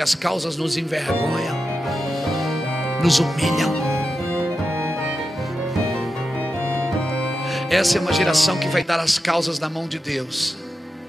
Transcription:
1.07 cello A#2, lute A#2 A#3 A#4 C#5, bassoon C#4, violin A#4 F5, frame drum
1.30 violin C5
1.48 lute C3, cello C3, bassoon F4, violin G#4 C#5
1.67 violin D#5, frame drum
1.83 cello C#3, lute A#3 C#4 A#4, bassoon D#4
1.87 lute C#3, violin F5, frame drum
2.06 bassoon C#4, frame drum
2.22 cello D#3, lute D#3 A#3 D#4 A#4, bassoon C4, violin G4
2.26 violin G5, frame drum
2.34 violin F5
2.41 violin G5
2.45 bassoon A#3
2.64 lute C3, cello C3, bassoon D#4, violin G4
2.84 bassoon C4, frame drum
3.02 lute C#3, cello C#3, bassoon A#3, frame drum
3.22 bassoon A#3, frame drum
3.40 lute D#3 D#4 C5, cello D#3, bassoon C4, violin G4 C6, frame drum
3.74 violin A#5
3.80 lute C#3, cello C#3, violin C5 G#5
4.00 violin G5, frame drum
4.19 cello F3, lute F3, bassoon C4, violin F5, frame drum
4.40 frame drum
4.50 violin D#5
4.58 cello D#3, lute D#3 D#4 A#4, bassoon D#4, violin A#4 G#5, frame drum
4.96 cello C#3, lute C#3 D#4 A#4, violin D#5 G5
5.18 violin A#4, frame drum
5.37 cello C3, lute C3, violin C5, frame drum
5.57 violin C#5, frame drum
5.76 cello A#2, lute A#2, bassoon G4, violin A#4 D#5, frame drum
5.95 violin C5
6.15 cello C3, lute C3, violin A#4 C#5
6.34 violin D#5, frame drum
6.54 cello C#3, lute C#3, bassoon F4, violin F5, frame drum
6.75 frame drum
6.91 lute C3 D#4 C5, cello C3, bassoon D#4, violin G5, frame drum
6.95 violin C5
7.12 bassoon C4
7.33 lute C#3, cello C#3
7.52 frame drum
7.71 lute F3, cello F3, bassoon C4, violin C5, frame drum
7.91 bassoon C#4, frame drum
8.08 lute D#3 D#4 A#4, cello D#3, bassoon D#4, violin G4 G5, frame drum
8.28 violin C#5
8.48 lute C#3, cello C#3, violin A#4 D#5
8.68 violin F5, frame drum

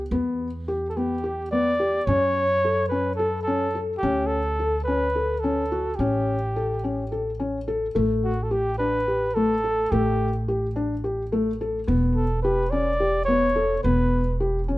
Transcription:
0.11 upright bass E2, felt piano B3
0.68 felt piano G4
0.90 flugelhorn A4
0.97 felt piano B3, flugelhorn G4
1.24 felt piano G4
1.51 felt piano B3, flugelhorn D5
1.80 felt piano G4
2.06 upright bass F#2, felt piano C#4, flugelhorn C#5
2.64 felt piano A4
2.88 felt piano C#4, flugelhorn B4
3.16 flugelhorn A4, felt piano A4
3.43 flugelhorn A4
3.47 felt piano C#4
3.75 felt piano A4
3.98 flugelhorn G4
4.03 upright bass D2, felt piano C#4
4.27 flugelhorn A4
4.59 felt piano A4
4.84 felt piano C#4, flugelhorn B4
5.15 felt piano A4
5.40 felt piano C#4, flugelhorn A4
5.72 felt piano F#4
5.96 upright bass A1, flugelhorn G4
6.00 felt piano C#4
6.56 felt piano A4
6.84 felt piano C#4
7.12 felt piano A4
7.40 felt piano C#4
7.68 felt piano A4
7.95 upright bass A1, felt piano A3
8.24 flugelhorn F#4
8.43 flugelhorn A4
8.51 felt piano G4, flugelhorn G4
8.78 felt piano D4, flugelhorn B4
9.08 felt piano G4
9.35 felt piano A3, flugelhorn A4
9.64 felt piano A4
9.92 upright bass A1, felt piano A3, flugelhorn G4
10.48 felt piano G4
10.76 felt piano D4
11.04 felt piano G4
11.32 felt piano A3
11.61 felt piano A4
11.87 upright bass E1, felt piano B3
12.15 flugelhorn A4
12.43 felt piano G4, flugelhorn B4
12.71 felt piano C#4, flugelhorn D5
13.00 felt piano G4
13.25 felt piano B3, flugelhorn C#5
13.56 felt piano A4
13.84 upright bass E1, felt piano B3, flugelhorn B4
14.40 felt piano G4
14.68 felt piano C#4

